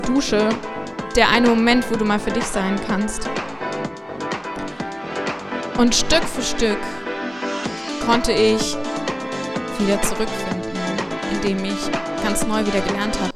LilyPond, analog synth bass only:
\new Staff \with { instrumentName = "Analog synth bass" } { \clef bass \time 4/4 \key a \dorian \tempo 4 = 126 a,,8 a,,8 r8 g,,8 r8 a,,8 r16 g,,16 fis,,16 g,,16 | a,,8 a,,8 r16 c,16 r16 a,,16 a,16 a,16 r16 a,,16 a,,8 g,,8~ | g,,8 g,,8 r8 g,,8 r8 e,,8 r16 g,,16 e,,16 fis,,16 | g,,8 g,,8 r16 g,,16 r16 a,,16 r2 |
a,,16 r8 c,16 r16 a,,16 a,8 a,16 a,16 r16 a,,16 c,8 g,,8 | a,,8 a,,8 r8 c,8 a,8 r16 a,,16 a,,8 g,,8~ | g,,16 r8 a,,16 r16 g,,16 g,8 g,16 g,16 r16 g,16 g,,8 fis,,8 | }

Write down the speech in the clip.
Dusche, der eine Moment, wo du mal für dich sein kannst. Und Stück für Stück konnte ich wieder zurückfinden, indem ich ganz neu wieder gelernt habe,